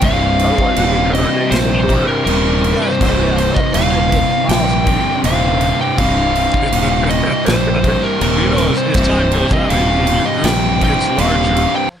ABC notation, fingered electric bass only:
X:1
M:4/4
L:1/8
Q:1/4=81
K:Cm
V:1 name="Fingered electric bass" clef=bass
C,,,2 E,,,2 B,,,2 E,,,2 | C,,,2 E,,,2 B,,,2 E,,,2 | C,,,2 E,,,2 B,,,2 E,,,2 | C,,,2 E,,,2 B,,,2 E,,,2 |]